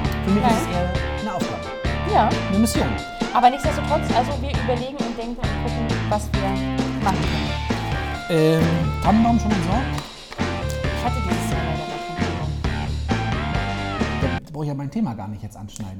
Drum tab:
CC |----------------|----------------|----------------|----------------|
HH |x-x-x-x-x-x-x-x-|x-x-x-x-x-x-x-x-|x-x-x-x-x-x-x-x-|x-x-x-x-x-x-x---|
SD |----o-------o---|----o-------o---|----o-------o---|----o-------o-oo|
BD |o-------o-------|o-------o-------|o-------o-------|o-------o-------|

CC |x---------------|----------------|----------------|----------------|
HH |--o-o-o-o-o-o-o-|o-o-o-o-o-o-o-o-|o-o-o-o-o-o-o-o-|o-o-o-o-o-o-o-o-|
SD |----o-------o---|----o-------o---|----o----o--o---|----o----o--o---|
BD |o-----o---------|o-----o---------|o-----o---------|o-----o-o-----o-|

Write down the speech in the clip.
Für mich Nein. ist es eher eine Aufgabe, Ja, eine Mission. aber nichtsdestotrotz, also wir überlegen und denken und gucken, was wir machen können. Ähm, Tannenbaum schon entsorgt? Ich hatte dieses Jahr leider gar keinen Tannenbaum. Da brauche ich ja mein Thema gar nicht jetzt anschneiden.